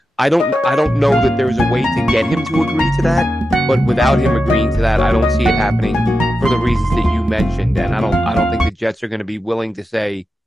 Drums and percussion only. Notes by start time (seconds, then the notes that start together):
1.48 high conga
1.59 low conga
1.83 high conga
2.08 high conga
2.31 low conga
2.56 low conga
3.41 high conga
3.53 low conga
3.77 high conga
4.02 high conga
4.26 low conga
4.51 low conga
5.35 high conga
5.47 low conga
5.71 high conga
5.95 high conga
6.20 low conga
6.44 low conga
6.92 high conga, low conga
7.28 high conga
7.40 low conga
8.13 low conga
8.26 high conga
8.37 low conga